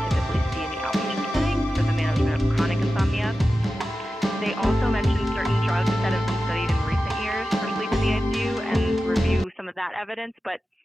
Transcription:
Already playing: upright bass A1, reed electric piano C4 D4 E4, muted trumpet A4, string section C5 E5 D6
0.11 muted trumpet G4, kick, ride
0.34 kick
0.52 ride
0.93 snare, ride
1.18 snare
1.34 upright bass G1, reed electric piano C4 D4 E4, open hi-hat
1.75 upright bass A1, ride
1.98 ride
2.15 reed electric piano C4 D4, kick, ride
2.19 reed electric piano G4
2.40 upright bass A1, ride
2.58 snare, ride
2.82 snare
2.99 kick, ride
3.24 snare
3.39 upright bass A1, string section A4 G5 C6, kick, ride, darbuka tek
3.63 snare, darbuka tek
3.81 muted trumpet E4, ride, darbuka tek
4.05 darbuka tek
4.22 muted trumpet G4, snare, ride, darbuka tek
4.46 snare, darbuka tek
4.62 upright bass G1, reed electric piano A3 C4, muted trumpet A4, ride, darbuka tek
4.66 reed electric piano G4
4.87 darbuka tek
5.04 upright bass G1, muted trumpet A4, kick, ride, darbuka tek
5.27 ride
5.45 upright bass A1, ride, darbuka tek
5.69 ride, darbuka tek
5.86 snare, ride, darbuka tek
6.10 snare, darbuka tek
6.28 snare, ride, darbuka tek
6.52 darbuka tek
6.69 muted trumpet G4, kick, ride, darbuka tek
6.92 kick, darbuka tek
7.10 ride, darbuka tek
7.34 darbuka tek
7.51 snare, ride, darbuka tek
7.74 snare, darbuka tek
7.92 upright bass G1, reed electric piano A3 C4 G4, open hi-hat, darbuka tek
8.16 darbuka tek
8.33 ride, darbuka tek
8.57 ride
8.72 reed electric piano A3 C4, kick, ride, darbuka tek
8.76 reed electric piano A4
8.98 ride, darbuka tek
9.15 upright bass E1, snare, ride, darbuka tek
9.39 snare, darbuka tek

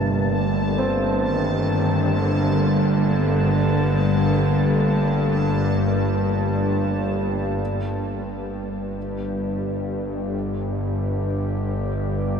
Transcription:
Already playing: synth drone G1 G2, bass clarinet C3, ambient pad G3 D4 A4 A#4, synth texture A5
0.32 bass clarinet D3
0.78 grand piano C4
1.22 bass clarinet D#3
2.15 bass clarinet D3
7.60 synth drone G1 G2, synth texture G4

